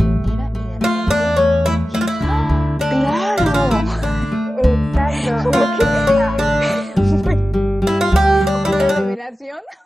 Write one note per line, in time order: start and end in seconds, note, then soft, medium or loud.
0.00 0.15 A1 medium
0.00 0.26 A3 medium
0.24 0.78 A1 medium
0.24 0.53 A3 soft
0.55 0.80 A3 soft
0.81 1.07 A3 medium
0.81 1.10 F4 medium
1.07 1.81 E2 medium
1.07 1.36 A3 soft
1.07 1.36 D4 medium
1.37 1.65 A3 soft
1.37 1.66 C#4 medium
1.66 1.93 A3 soft
1.66 1.73 E4 medium
1.94 2.21 A3 soft
1.94 2.00 E4 medium
2.01 2.07 F4 medium
2.07 2.76 E4 medium
2.21 2.40 D2 medium
2.21 2.78 D3 medium
2.49 3.07 D2 medium
2.49 2.78 A3 soft
2.79 3.08 D3 soft
2.79 3.42 D4 medium
3.08 3.38 A3 soft
3.38 4.21 A1 medium
3.38 3.70 D3 soft
3.38 3.46 F4 medium
3.46 3.54 G4 medium
3.54 3.71 F4 medium
3.71 4.02 A3 soft
3.71 3.80 E4 medium
4.02 4.33 D3 soft
4.02 4.47 D4 medium
4.32 4.62 A3 soft
4.64 4.83 D2 medium
4.64 5.22 D3 medium
4.93 5.52 D2 medium
4.93 5.22 A3 soft
5.23 5.52 D3 soft
5.53 5.82 A3 soft
5.53 5.80 F4 medium
5.80 6.56 A1 medium
5.80 6.10 D3 soft
5.80 6.08 D4 medium
6.07 6.38 A3 soft
6.07 6.36 C#4 medium
6.38 6.66 D3 soft
6.38 6.79 D4 medium
6.69 6.96 A3 soft
6.96 7.16 G1 medium
6.96 7.22 G3 medium
7.23 7.82 G1 medium
7.23 7.52 G3 soft
7.53 7.81 G3 soft
7.82 8.10 G3 soft
7.87 8.00 E4 medium
8.01 8.13 F4 medium
8.12 8.85 D2 medium
8.12 8.39 G3 medium
8.16 8.43 G4 loud
8.40 8.66 G3 medium
8.47 8.64 D4 medium
8.65 8.95 G3 medium
8.65 8.72 E4 medium
8.72 8.80 D4 medium
8.80 8.88 C#4 medium
8.89 8.97 D4 medium
8.96 9.16 G3 soft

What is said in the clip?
durmiera y de repente dije, ¡Ah, ¡claro! Exacto. Como que una revelación.